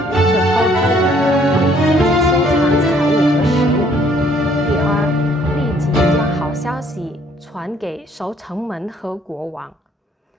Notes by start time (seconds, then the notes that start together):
Already playing: D3 A3 D4 G4 A4 D5 F5 A5
0.01 F4
0.11 F#2 F#4 A4 F#5 A5
0.24 A3
0.36 F#2 F#4 A4
0.48 F#4
0.57 F#2 C#4 F#4 A4 F#5 A5
0.71 E4 E5 F#5
0.76 E4
0.82 F#2 A4
0.88 F#4 F#5
0.94 F#4
1.00 C#4
1.05 C#3 C#4 C#5 A5
1.19 A3
1.29 A4 G#5
1.42 F#4
1.52 F#2 A4 F#5 A5
1.65 F#5
1.73 F#2 D#4 F#4 A4 D#5
1.87 F#4
1.97 D2 D3 F4 A4 F5
2.07 D3 A3
2.14 D3
2.22 D2 D3 F4 A4
2.29 D3
2.36 D3
2.44 D2 D3 D4 B4 D5 E5 A5
2.52 D3
2.57 D3 D5
2.66 D2 D3 A4
2.74 D3
2.79 D3 E4 F4 E5
2.88 D3 D4 A4 D5
2.92 D3 D4 D5
3.04 A3
3.11 D3
3.17 D3 A4 F5
3.25 D3 F4
3.34 D3
3.40 D2 D3 B3 A4 B4 A5
3.54 D3 F5
3.66 D2 D3 F4 A4
3.74 D3
3.78 D3 A3 F4 A4
3.90 D2 D3 D4 A4 D5 F5
3.98 D3
4.04 D3 A3
4.14 D2 D3 F4 A4
4.22 D3
4.30 D3 F4
4.38 D3
4.42 D2 D4 A5
4.46 D3
4.55 D3 F5
4.62 D3
4.68 D2 D3 A4
4.77 D3 F4
4.85 D3
4.94 D3 D4
5.01 D3
5.06 D3 A3
5.19 D3 A4
5.27 D3 F4
5.35 D3
5.43 D2 D3 A4 A5
5.51 D3
5.57 D3 F5
5.68 D2 D3 F4 A4
5.76 D3
5.83 D3 F4
5.92 D2 D3 F3 A3 D4 F4 A4 D5 F5
5.97 A4 F5